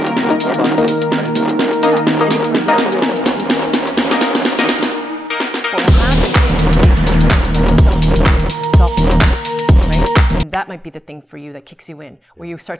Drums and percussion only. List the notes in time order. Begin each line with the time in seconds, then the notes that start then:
0.06 closed hi-hat
0.17 snare
0.30 closed hi-hat
0.40 open hi-hat
0.54 closed hi-hat
0.64 snare
0.78 closed hi-hat
0.88 open hi-hat
1.02 closed hi-hat
1.12 snare
1.25 closed hi-hat
1.35 open hi-hat
1.49 closed hi-hat
1.59 snare
1.73 closed hi-hat
1.83 open hi-hat
1.97 closed hi-hat
2.07 snare
2.21 closed hi-hat
2.31 snare, open hi-hat
2.44 closed hi-hat
2.54 snare
2.68 closed hi-hat
2.78 snare, open hi-hat
2.92 closed hi-hat
3.02 snare
3.16 closed hi-hat
3.26 snare, open hi-hat
3.40 closed hi-hat
3.50 snare
3.64 closed hi-hat
3.74 snare, open hi-hat
3.87 closed hi-hat
3.97 snare
4.11 snare, closed hi-hat
4.21 snare, open hi-hat
4.35 snare, closed hi-hat
4.45 snare
4.59 snare, closed hi-hat
4.69 snare, open hi-hat
4.83 snare, closed hi-hat
5.40 snare
5.54 snare
5.78 snare
5.88 kick, ride
6.01 closed hi-hat
6.12 open hi-hat
6.25 closed hi-hat
6.35 kick, clap, ride
6.49 closed hi-hat
6.59 open hi-hat
6.73 closed hi-hat
6.83 kick, ride
6.97 closed hi-hat
7.07 open hi-hat
7.21 closed hi-hat
7.31 kick, clap, ride
7.45 closed hi-hat
7.55 open hi-hat
7.68 closed hi-hat
7.78 kick, ride
7.92 closed hi-hat
8.02 open hi-hat
8.16 closed hi-hat
8.26 kick, clap, ride
8.40 closed hi-hat
8.50 open hi-hat
8.63 closed hi-hat
8.74 kick, ride
8.87 closed hi-hat
8.97 open hi-hat
9.11 closed hi-hat
9.21 kick, clap, ride
9.35 closed hi-hat
9.45 open hi-hat
9.59 closed hi-hat
9.69 kick, ride
9.83 closed hi-hat
9.93 open hi-hat
10.06 closed hi-hat
10.16 kick, clap, ride
10.30 closed hi-hat